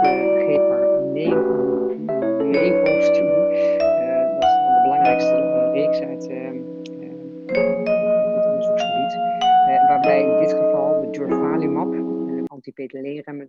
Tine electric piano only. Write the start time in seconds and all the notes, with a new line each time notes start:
0.00 G3 E4
0.04 F#4 D5
1.25 A3 C#4 F#4
1.30 G4 B4
2.09 G4 E5
2.22 E4 C#5
2.40 C#4 A4
2.50 F#3 D4
2.55 E4 B4
5.00 F3 C#4
5.05 D#4 B4
7.50 F#3 A#3
7.55 F3 G#4
10.00 E3 C#4
10.04 F#3 D#4 A4
11.25 F#3 C4
11.29 E4 G#4